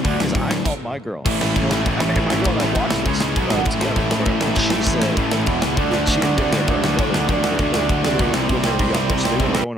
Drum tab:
CC |----x---|x-x-x-x-|x-x-x-x-|x-x-x-x-|
HH |o-o-----|--------|--------|--------|
SD |-o-o----|-o-o-o-o|-o-o-o-o|-o-o-o-o|
BD |o-o-o---|o-o-o-o-|o-o-o-o-|o-o-o-o-|

CC |x-x-x-x-|x-x-x-x-|x-x-x-x-|x-x-x-x-|
HH |--------|--------|--------|--------|
SD |-o-o-o-o|-o-o-o-o|-o-o-o-o|-o-o-o-o|
BD |o-o-o-o-|o-o-o-o-|o-o-o-o-|o-o-o-o-|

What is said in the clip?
Because I called my girl. Well, I mean, my girl and I watched this uh, together, Right. and she said that she had been there. Her and her brother had went there, but when they were when they were younger, so they weren't Right. going